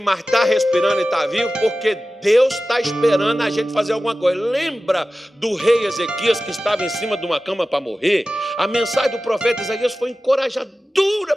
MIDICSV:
0, 0, Header, 1, 2, 480
1, 0, Start_track
1, 0, Tempo, 645161
1, 202, Time_signature, 4, 2, 24, 8
1, 2125, Tempo, 683371
1, 4525, Tempo, 652884
1, 7465, End_track
2, 0, Start_track
2, 0, Title_t, "Guzheng"
2, 0, Program_c, 0, 107
2, 203, Note_on_c, 0, 72, 88
2, 543, Note_on_c, 0, 74, 96
2, 669, Note_on_c, 0, 79, 109
2, 1026, Note_on_c, 0, 77, 94
2, 1150, Note_off_c, 0, 79, 0
2, 1153, Note_on_c, 0, 79, 109
2, 1678, Note_off_c, 0, 72, 0
2, 1862, Note_off_c, 0, 77, 0
2, 1865, Note_on_c, 0, 77, 81
2, 1917, Note_off_c, 0, 74, 0
2, 2113, Note_on_c, 0, 50, 62
2, 2128, Note_on_c, 0, 74, 74
2, 2299, Note_off_c, 0, 79, 0
2, 3051, Note_off_c, 0, 77, 0
2, 3541, Note_off_c, 0, 74, 0
2, 3562, Note_off_c, 0, 50, 0
2, 4050, Note_on_c, 0, 74, 78
2, 4104, Note_off_c, 0, 74, 0
2, 4107, Note_on_c, 0, 74, 53
2, 4155, Note_off_c, 0, 74, 0
2, 4158, Note_on_c, 0, 74, 58
2, 4205, Note_off_c, 0, 74, 0
2, 4207, Note_on_c, 0, 74, 55
2, 4256, Note_off_c, 0, 74, 0
2, 4259, Note_on_c, 0, 74, 64
2, 4306, Note_off_c, 0, 74, 0
2, 4309, Note_on_c, 0, 74, 56
2, 4391, Note_on_c, 0, 77, 83
2, 4510, Note_on_c, 0, 79, 94
2, 4568, Note_off_c, 0, 79, 0
2, 4571, Note_on_c, 0, 79, 66
2, 4621, Note_off_c, 0, 79, 0
2, 4623, Note_on_c, 0, 79, 82
2, 4677, Note_off_c, 0, 79, 0
2, 4680, Note_on_c, 0, 79, 67
2, 4750, Note_off_c, 0, 79, 0
2, 4753, Note_on_c, 0, 79, 78
2, 4826, Note_off_c, 0, 79, 0
2, 4829, Note_on_c, 0, 79, 73
2, 4903, Note_off_c, 0, 77, 0
2, 4906, Note_on_c, 0, 77, 93
2, 5013, Note_off_c, 0, 79, 0
2, 5016, Note_on_c, 0, 79, 87
2, 5656, Note_off_c, 0, 74, 0
2, 5987, Note_on_c, 0, 74, 80
2, 6132, Note_off_c, 0, 77, 0
2, 6158, Note_off_c, 0, 79, 0
2, 6340, Note_on_c, 0, 77, 100
2, 6481, Note_on_c, 0, 79, 102
2, 6827, Note_off_c, 0, 77, 0
2, 6830, Note_on_c, 0, 77, 104
2, 6949, Note_off_c, 0, 79, 0
2, 6952, Note_on_c, 0, 79, 99
2, 7344, Note_off_c, 0, 74, 0
2, 7465, Note_off_c, 0, 77, 0
2, 7465, Note_off_c, 0, 79, 0
2, 7465, End_track
0, 0, End_of_file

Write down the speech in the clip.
mas está respirando e está vivo, porque Deus está esperando a gente fazer alguma coisa. Lembra do rei Ezequias que estava em cima de uma cama para morrer? A mensagem do profeta Ezequias foi encorajadora